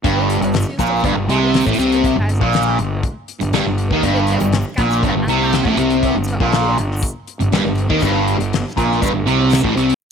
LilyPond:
<<
  \new Staff \with { instrumentName = "Distorted electric guitar" } { \clef bass \time 4/4 \key g \minor \tempo 4 = 120 g,8. g,8 r16 bes,8 g,16 g,16 c8. a,16 c8~ | c16 g,8 bes,8. g,8 r8. g,16 g,16 g,8 ees16 | g,8. g,8 r16 bes,8 g,16 g,16 c8. a,16 c8~ | c16 g,8 bes,8. g,8 r8. g,16 g,16 g,8 ees16 |
g,8. g,8 r16 bes,8 g,16 g,16 c8. a,16 c8 | }
  \new Staff \with { instrumentName = "Fingered electric bass" } { \clef bass \time 4/4 \key g \minor g,,8. g,,8 r16 bes,,8 g,,16 g,,16 c,8. a,,16 c,8~ | c,16 g,,8 bes,,8. g,,8 r8. g,,16 g,,16 g,,8 ees,16 | g,,8. g,,8 r16 bes,,8 g,,16 g,,16 c,8. a,,16 c,8~ | c,16 g,,8 bes,,8. g,,8 r8. g,,16 g,,16 g,,8 ees,16 |
g,,8. g,,8 r16 bes,,8 g,,16 g,,16 c,8. a,,16 c,8 | }
  \new DrumStaff \with { instrumentName = "Drums" } \drummode { \time 4/4 <hh bd>8 hh16 hh16 <hh sn>8 <hh bd>8 <hh bd>8 hh8 <hh sn>16 bd16 hh16 hh16 | <hh bd>8 hh16 bd16 <hh sn>8 hh8 <hh bd>8 hh16 hh16 <hh sn>8 hh16 bd16 | <hh bd>8 hh16 hh16 <hh sn>8 <hh bd>16 sn16 <hh bd>8 hh8 <hh sn>16 bd16 hh16 hh16 | <hh bd>8 hh16 bd16 <hh sn>8 hh16 sn16 <hh bd>8 hh16 hh16 <hh sn>8 hh16 bd16 |
<cymc bd>8 hh16 hh16 <hh sn>8 <hh bd>16 sn16 <hh bd>8 hh8 <hh sn>16 bd16 hh16 hh16 | }
>>